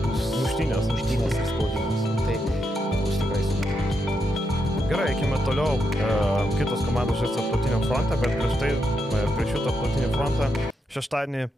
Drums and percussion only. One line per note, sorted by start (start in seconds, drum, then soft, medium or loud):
0.04 high conga medium
0.04 low woodblock medium
0.04 shaker soft
0.16 kick loud
0.16 low conga medium
0.16 shaker medium
0.33 shaker soft
0.44 kick medium
0.44 low woodblock medium
0.44 shaker medium
0.61 low conga medium
0.61 shaker soft
0.73 shaker medium
0.90 high conga medium
0.90 low woodblock medium
0.90 shaker soft
1.03 shaker medium
1.19 low conga medium
1.19 shaker soft
1.31 finger snap medium
1.31 low woodblock medium
1.31 shaker medium
1.47 shaker soft
1.60 kick medium
1.60 high conga medium
1.60 shaker medium
1.76 low woodblock medium
1.76 shaker soft
1.90 shaker medium
2.06 shaker soft
2.17 low woodblock medium
2.17 shaker medium
2.34 high conga medium
2.34 shaker soft
2.47 kick loud
2.47 low conga medium
2.47 shaker medium
2.63 shaker soft
2.75 low woodblock medium
2.75 shaker medium
2.91 low conga medium
2.91 shaker soft
3.05 shaker medium
3.20 high conga medium
3.20 low woodblock medium
3.20 shaker soft
3.34 shaker medium
3.50 low conga medium
3.50 shaker medium
3.62 finger snap medium
3.62 low woodblock medium
3.62 shaker medium
3.79 shaker soft
3.92 kick loud
3.92 high conga medium
3.92 shaker medium
4.07 low woodblock medium
4.07 shaker soft
4.20 shaker medium
4.36 shaker soft
4.49 low woodblock medium
4.49 shaker medium
4.65 high conga medium
4.65 shaker soft
4.77 kick loud
4.77 low conga medium
4.77 shaker medium
4.94 low woodblock medium
4.94 shaker soft
5.07 kick medium
5.07 shaker medium
5.23 low conga medium
5.23 shaker soft
5.35 low woodblock medium
5.35 shaker medium
5.51 high conga medium
5.51 shaker soft
5.66 shaker medium
5.80 low conga medium
5.80 low woodblock medium
5.80 shaker medium
5.92 finger snap medium
5.92 shaker medium
6.10 shaker soft
6.21 kick loud
6.21 high conga medium
6.21 low woodblock medium
6.21 shaker medium
6.38 shaker soft
6.51 shaker medium
6.67 low woodblock medium
6.67 shaker soft
6.80 shaker medium
6.96 high conga medium
6.96 shaker soft
7.09 kick loud
7.09 low conga medium
7.09 low woodblock medium
7.09 shaker medium
7.25 shaker soft
7.37 shaker medium
7.53 low conga medium
7.53 low woodblock medium
7.53 shaker medium
7.66 shaker medium
7.83 high conga medium
7.83 shaker soft
7.95 low woodblock medium
7.95 shaker medium
8.11 low conga medium
8.11 shaker soft
8.24 finger snap medium
8.24 shaker medium
8.40 low woodblock medium
8.40 shaker soft
8.53 kick loud
8.53 high conga medium
8.53 shaker medium
8.69 shaker soft
8.83 low woodblock medium
8.83 shaker medium
8.99 shaker soft
9.11 shaker medium
9.27 high conga medium
9.27 low woodblock medium
9.27 shaker medium
9.39 kick loud
9.39 low conga medium
9.39 shaker medium
9.55 shaker soft
9.68 kick medium
9.68 low woodblock medium
9.68 shaker medium
9.84 low conga medium
9.84 shaker soft
9.97 shaker medium
10.13 high conga medium
10.13 low woodblock medium
10.13 shaker soft
10.26 shaker medium
10.42 low conga medium
10.42 shaker soft
10.55 finger snap medium
10.55 low woodblock medium
10.55 shaker medium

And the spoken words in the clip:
bus muštinės, muštinės ir spaudimas. Nu, tai bus tikrai sudėtingos rungtynės. Gerai, eikime toliau. E, kitos komandos žais tarptautiniam fronte, bet prieš tai, e, prieš jų tarptautinį frontą, šeštadienį